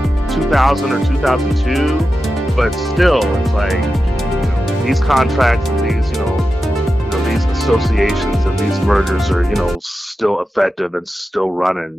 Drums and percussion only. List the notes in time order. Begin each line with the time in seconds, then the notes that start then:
0.05 kick, shaker
0.17 shaker
0.29 shaker
0.41 shaker
0.53 kick, snare, shaker
0.66 shaker
0.78 open hi-hat, shaker
0.90 shaker
1.02 kick, shaker
1.15 closed hi-hat, shaker
1.26 shaker
1.39 snare, shaker
1.51 kick, snare, shaker
1.63 shaker
1.75 shaker
1.88 shaker
2.00 kick, shaker
2.12 snare, shaker
2.24 closed hi-hat, mid tom, shaker
2.36 shaker
2.48 kick, snare, shaker
2.61 snare, mid tom, shaker
2.72 closed hi-hat, shaker
2.85 snare, shaker
2.97 kick, mid tom, shaker
3.10 shaker
3.21 closed hi-hat, shaker
3.34 mid tom, shaker
3.46 kick, snare, shaker
3.58 snare, shaker
3.70 closed hi-hat, mid tom, shaker
3.83 shaker
3.94 kick, shaker
4.07 mid tom, shaker
4.19 closed hi-hat, shaker
4.32 shaker
4.43 kick, snare, mid tom, shaker
4.56 shaker
4.68 closed hi-hat, open hi-hat, shaker
4.80 mid tom, shaker
4.92 kick, shaker
5.04 closed hi-hat, shaker
5.17 closed hi-hat, mid tom, shaker
5.29 snare, shaker
5.41 kick, snare, shaker
5.54 mid tom, shaker
5.66 closed hi-hat, shaker
5.78 shaker
5.90 kick, mid tom, shaker
6.02 snare, shaker
6.14 closed hi-hat, shaker
6.27 mid tom, shaker
6.39 kick, snare, shaker
6.51 snare, shaker
6.62 closed hi-hat, mid tom, shaker
6.75 snare, shaker
6.87 kick, shaker
7.00 mid tom, shaker
7.12 snare, closed hi-hat, shaker
7.18 snare, shaker
7.23 snare, shaker
7.30 snare, shaker
7.36 kick, snare, mid tom, shaker
7.49 snare, shaker
7.61 closed hi-hat, shaker
7.73 mid tom, shaker
7.85 kick, shaker
7.97 shaker
8.09 closed hi-hat, mid tom, shaker
8.22 shaker
8.33 kick, snare, shaker
8.46 mid tom, shaker
8.58 closed hi-hat, open hi-hat, shaker
8.71 shaker
8.82 kick, snare, mid tom, shaker
8.95 snare, shaker
9.07 closed hi-hat, shaker
9.19 snare, mid tom, shaker
9.31 kick, shaker
9.44 shaker
9.56 snare, closed hi-hat, mid tom, shaker
9.68 snare, shaker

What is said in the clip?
2000 or 2002, but still, it's like you know these contracts and these you know you know these associations and these mergers are you know still effective and still running